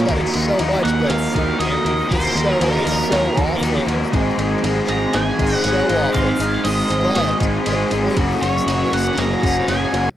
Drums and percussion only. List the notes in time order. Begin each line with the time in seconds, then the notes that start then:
0.08 kick, ride
0.34 ride
0.59 ride
0.85 ride
1.10 snare, ride
1.35 kick, ride
1.60 ride
1.86 ride
2.11 kick, ride
2.37 ride
2.61 ride
2.87 ride
3.12 snare, ride
3.37 kick, ride
3.63 ride
3.88 ride
4.13 kick, ride
4.39 ride
4.64 ride
4.88 ride
5.13 snare, ride
5.39 kick, ride
5.64 ride
5.89 ride
6.14 kick, ride
6.40 ride
6.65 ride
6.91 ride
7.15 snare, ride
7.40 kick, ride
7.66 ride
7.91 ride
8.17 kick, ride
8.43 ride
8.68 ride
8.93 ride
9.18 snare, ride
9.43 kick, ride
9.68 ride
9.94 ride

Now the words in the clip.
about it so much, but it's so airy fairy. It's so- it's so it- awful. It, goes back to like do what you love. so awful. It's it's so. But the point is to what Stephen is saying right